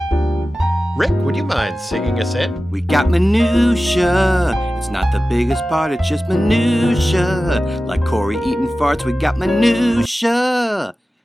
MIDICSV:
0, 0, Header, 1, 4, 480
1, 0, Start_track
1, 0, Key_signature, -3, "minor"
1, 0, Tempo, 491400
1, 1546, Time_signature, 4, 2, 24, 8
1, 9823, End_track
2, 0, Start_track
2, 0, Title_t, "Grand piano"
2, 0, Program_c, 0, 0
2, 0, Note_on_c, 0, 79, 102
2, 106, Note_on_c, 0, 53, 57
2, 106, Note_on_c, 0, 55, 50
2, 112, Note_on_c, 0, 58, 49
2, 121, Note_on_c, 0, 62, 66
2, 397, Note_off_c, 0, 55, 0
2, 398, Note_off_c, 0, 53, 0
2, 398, Note_off_c, 0, 79, 0
2, 400, Note_off_c, 0, 58, 0
2, 405, Note_off_c, 0, 62, 0
2, 533, Note_on_c, 0, 81, 75
2, 583, Note_off_c, 0, 81, 0
2, 586, Note_on_c, 0, 82, 97
2, 606, Note_on_c, 0, 79, 73
2, 1059, Note_on_c, 0, 53, 61
2, 1069, Note_on_c, 0, 55, 56
2, 1074, Note_on_c, 0, 58, 62
2, 1077, Note_on_c, 0, 63, 63
2, 1353, Note_off_c, 0, 53, 0
2, 1358, Note_off_c, 0, 55, 0
2, 1360, Note_off_c, 0, 58, 0
2, 1362, Note_off_c, 0, 63, 0
2, 1517, Note_off_c, 0, 79, 0
2, 1545, Note_on_c, 0, 80, 93
2, 1560, Note_on_c, 0, 72, 66
2, 1574, Note_off_c, 0, 82, 0
2, 1864, Note_on_c, 0, 58, 60
2, 1867, Note_on_c, 0, 54, 71
2, 1879, Note_on_c, 0, 60, 67
2, 1882, Note_on_c, 0, 63, 78
2, 2030, Note_on_c, 0, 78, 64
2, 2039, Note_off_c, 0, 80, 0
2, 2471, Note_off_c, 0, 58, 0
2, 2473, Note_off_c, 0, 54, 0
2, 2473, Note_off_c, 0, 72, 0
2, 2473, Note_off_c, 0, 78, 0
2, 2479, Note_off_c, 0, 60, 0
2, 2480, Note_off_c, 0, 63, 0
2, 2822, Note_on_c, 0, 54, 83
2, 2830, Note_on_c, 0, 58, 67
2, 2832, Note_on_c, 0, 63, 86
2, 2835, Note_on_c, 0, 60, 71
2, 2966, Note_off_c, 0, 54, 0
2, 2970, Note_off_c, 0, 58, 0
2, 2971, Note_off_c, 0, 63, 0
2, 2973, Note_off_c, 0, 60, 0
2, 3316, Note_on_c, 0, 75, 95
2, 3333, Note_on_c, 0, 72, 59
2, 3457, Note_on_c, 0, 53, 62
2, 3461, Note_on_c, 0, 56, 57
2, 3473, Note_on_c, 0, 60, 52
2, 3473, Note_on_c, 0, 63, 65
2, 3757, Note_off_c, 0, 75, 0
2, 3772, Note_on_c, 0, 75, 77
2, 3931, Note_on_c, 0, 77, 75
2, 3941, Note_off_c, 0, 75, 0
2, 4240, Note_off_c, 0, 72, 0
2, 4419, Note_on_c, 0, 79, 92
2, 4431, Note_off_c, 0, 77, 0
2, 4455, Note_on_c, 0, 72, 71
2, 4805, Note_off_c, 0, 53, 0
2, 4806, Note_off_c, 0, 56, 0
2, 4812, Note_off_c, 0, 63, 0
2, 4813, Note_off_c, 0, 60, 0
2, 4867, Note_off_c, 0, 79, 0
2, 4910, Note_on_c, 0, 80, 108
2, 5359, Note_off_c, 0, 72, 0
2, 5376, Note_on_c, 0, 77, 96
2, 5400, Note_off_c, 0, 80, 0
2, 5422, Note_on_c, 0, 72, 68
2, 5825, Note_off_c, 0, 77, 0
2, 5853, Note_on_c, 0, 76, 81
2, 6181, Note_on_c, 0, 51, 71
2, 6191, Note_on_c, 0, 53, 61
2, 6200, Note_on_c, 0, 59, 66
2, 6203, Note_on_c, 0, 62, 81
2, 6323, Note_off_c, 0, 72, 0
2, 6338, Note_on_c, 0, 75, 65
2, 6352, Note_off_c, 0, 76, 0
2, 6369, Note_on_c, 0, 71, 51
2, 6631, Note_off_c, 0, 51, 0
2, 6635, Note_off_c, 0, 53, 0
2, 6640, Note_off_c, 0, 59, 0
2, 6642, Note_off_c, 0, 62, 0
2, 6662, Note_on_c, 0, 51, 76
2, 6669, Note_on_c, 0, 53, 71
2, 6677, Note_on_c, 0, 59, 73
2, 6679, Note_on_c, 0, 50, 82
2, 7104, Note_off_c, 0, 75, 0
2, 7270, Note_off_c, 0, 51, 0
2, 7273, Note_off_c, 0, 53, 0
2, 7277, Note_off_c, 0, 59, 0
2, 7277, Note_off_c, 0, 71, 0
2, 7278, Note_off_c, 0, 50, 0
2, 7298, Note_on_c, 0, 63, 55
2, 7308, Note_on_c, 0, 58, 50
2, 7309, Note_on_c, 0, 55, 52
2, 7314, Note_on_c, 0, 74, 56
2, 7315, Note_on_c, 0, 60, 64
2, 7343, Note_off_c, 0, 74, 0
2, 7354, Note_on_c, 0, 75, 73
2, 7777, Note_off_c, 0, 75, 0
2, 7830, Note_on_c, 0, 72, 68
2, 8121, Note_off_c, 0, 72, 0
2, 8150, Note_on_c, 0, 70, 86
2, 8281, Note_off_c, 0, 70, 0
2, 8314, Note_on_c, 0, 70, 76
2, 8647, Note_off_c, 0, 63, 0
2, 8653, Note_off_c, 0, 55, 0
2, 8653, Note_off_c, 0, 58, 0
2, 8656, Note_off_c, 0, 60, 0
2, 8738, Note_off_c, 0, 70, 0
2, 8785, Note_on_c, 0, 72, 73
2, 9228, Note_on_c, 0, 53, 67
2, 9231, Note_on_c, 0, 56, 60
2, 9236, Note_on_c, 0, 58, 65
2, 9246, Note_on_c, 0, 61, 74
2, 9267, Note_on_c, 0, 73, 97
2, 9530, Note_off_c, 0, 72, 0
2, 9694, Note_off_c, 0, 73, 0
2, 9735, Note_on_c, 0, 72, 70
2, 9823, Note_off_c, 0, 53, 0
2, 9823, Note_off_c, 0, 56, 0
2, 9823, Note_off_c, 0, 58, 0
2, 9823, Note_off_c, 0, 61, 0
2, 9823, Note_off_c, 0, 72, 0
2, 9823, End_track
3, 0, Start_track
3, 0, Title_t, "Upright bass"
3, 0, Program_c, 1, 32
3, 107, Note_on_c, 1, 38, 91
3, 570, Note_off_c, 1, 38, 0
3, 576, Note_on_c, 1, 41, 79
3, 1047, Note_off_c, 1, 41, 0
3, 1053, Note_on_c, 1, 43, 98
3, 1525, Note_off_c, 1, 43, 0
3, 1536, Note_on_c, 1, 44, 77
3, 1840, Note_off_c, 1, 44, 0
3, 2015, Note_on_c, 1, 42, 93
3, 2485, Note_off_c, 1, 42, 0
3, 2499, Note_on_c, 1, 41, 84
3, 2967, Note_off_c, 1, 41, 0
3, 2980, Note_on_c, 1, 39, 96
3, 3447, Note_off_c, 1, 39, 0
3, 3453, Note_on_c, 1, 37, 70
3, 3923, Note_off_c, 1, 37, 0
3, 3933, Note_on_c, 1, 36, 99
3, 4403, Note_off_c, 1, 36, 0
3, 4421, Note_on_c, 1, 34, 84
3, 4887, Note_off_c, 1, 34, 0
3, 4901, Note_on_c, 1, 36, 96
3, 5367, Note_off_c, 1, 36, 0
3, 5377, Note_on_c, 1, 38, 77
3, 5679, Note_off_c, 1, 38, 0
3, 5852, Note_on_c, 1, 41, 96
3, 6323, Note_off_c, 1, 41, 0
3, 6335, Note_on_c, 1, 43, 83
3, 6804, Note_off_c, 1, 43, 0
3, 6810, Note_on_c, 1, 39, 87
3, 7282, Note_off_c, 1, 39, 0
3, 7291, Note_on_c, 1, 36, 73
3, 7763, Note_off_c, 1, 36, 0
3, 7770, Note_on_c, 1, 39, 94
3, 8242, Note_off_c, 1, 39, 0
3, 8254, Note_on_c, 1, 38, 79
3, 8725, Note_off_c, 1, 38, 0
3, 8735, Note_on_c, 1, 36, 90
3, 9206, Note_off_c, 1, 36, 0
3, 9220, Note_on_c, 1, 34, 69
3, 9689, Note_off_c, 1, 34, 0
3, 9701, Note_on_c, 1, 32, 89
3, 9823, Note_off_c, 1, 32, 0
3, 9823, End_track
4, 0, Start_track
4, 0, Title_t, "Muted upright bass strokes"
4, 1864, Note_on_c, 9, 29, 33
4, 1962, Note_off_c, 9, 29, 0
4, 5698, Note_on_c, 9, 29, 34
4, 5795, Note_off_c, 9, 29, 0
4, 9823, End_track
0, 0, End_of_file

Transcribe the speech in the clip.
Rick, would you mind singing us in? We got minutia. It's not the biggest part, it's just minutia. Like Corey eating farts, we got minutia.